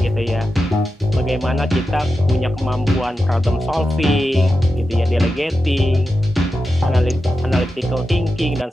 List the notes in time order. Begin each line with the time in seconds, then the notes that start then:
Already playing: G#1
0.27 G#1, closed hi-hat
0.41 closed hi-hat
0.56 muted picked electric bass stroke, kick, snare, closed hi-hat
0.71 G#2, closed hi-hat
0.85 closed hi-hat
1.00 G#1, closed hi-hat
1.12 B1, kick, closed hi-hat
1.29 closed hi-hat
1.41 D#2, closed hi-hat
1.58 closed hi-hat
1.71 kick, snare, closed hi-hat
1.87 G#1, closed hi-hat
2.00 E1, open hi-hat
2.15 F#1, closed hi-hat
2.29 G#1, kick, closed hi-hat
2.58 G#1, closed hi-hat
2.72 closed hi-hat
2.87 kick, snare, closed hi-hat
3.04 closed hi-hat
3.17 F#1, closed hi-hat
3.32 closed hi-hat
3.44 B1, kick, closed hi-hat
3.61 closed hi-hat
3.73 D#2, closed hi-hat
3.90 closed hi-hat
4.03 G#2, kick, snare, closed hi-hat
4.20 closed hi-hat
4.32 F#2, open hi-hat
4.48 F#1, closed hi-hat
4.62 E1, kick, closed hi-hat
4.91 E1, closed hi-hat
5.05 closed hi-hat
5.20 kick, snare, closed hi-hat
5.37 closed hi-hat
5.50 E1, closed hi-hat
5.65 closed hi-hat
5.77 F#1, kick, closed hi-hat
5.95 closed hi-hat
6.06 G#1, closed hi-hat
6.23 closed hi-hat
6.36 kick, snare, closed hi-hat
6.52 B1, closed hi-hat
6.65 E1, open hi-hat
6.81 F#1, closed hi-hat
6.94 E1, kick, closed hi-hat
7.11 closed hi-hat
7.24 E1, closed hi-hat
7.38 closed hi-hat
7.52 kick, snare, closed hi-hat
7.69 closed hi-hat
7.82 B1, closed hi-hat
7.97 closed hi-hat
8.09 G#1, kick, closed hi-hat
8.26 closed hi-hat
8.38 B1, closed hi-hat
8.55 snare, closed hi-hat